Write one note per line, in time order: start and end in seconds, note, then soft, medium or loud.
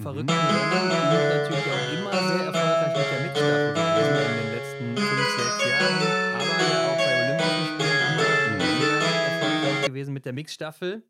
0.28 0.48 E3 medium
0.49 0.69 G#3 medium
0.71 0.90 F#3 medium
0.90 1.10 E3 medium
1.11 1.36 D3 medium
1.52 1.71 C#3 medium
1.72 1.97 B2 medium
2.12 2.38 F#3 medium
2.54 2.79 E3 medium
2.95 3.20 C#3 medium
3.35 3.60 D3 medium
3.75 3.95 E3 medium
3.96 4.15 D3 medium
4.15 4.94 C#3 medium
4.97 5.76 G#3 medium
5.18 5.37 B4 medium
5.39 5.58 D#5 medium
5.59 5.78 C#5 medium
5.80 6.57 F#3 medium
5.80 5.99 B4 medium
6.00 6.25 A4 medium
6.40 6.59 G#4 medium
6.59 7.37 E3 medium
6.59 6.84 F#4 medium
6.99 7.24 C#5 medium
7.39 7.64 D#3 medium
7.39 7.64 B4 medium
7.80 7.99 C#3 medium
7.80 8.05 G#4 medium
7.99 8.19 B2 medium
8.18 8.44 C#3 medium
8.18 8.44 A4 medium
8.60 8.85 D#3 medium
8.60 8.80 B4 medium
8.80 9.00 A4 medium
9.01 9.26 E3 medium
9.01 9.80 G#4 medium
9.41 9.62 D#3 medium
9.63 9.82 C#3 medium
9.83 9.87 C#3 medium
9.83 9.87 C#5 medium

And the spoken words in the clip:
verrückten Rennen und natürlich auch immer sehr erfolgreich mit der Mixstaffel gewesen in den letzten fünf, sechs Jahren. Aber ja auch bei Olympischen Spielen immer mhm. sehr erfolgreich gewesen mit der Mixstaffel.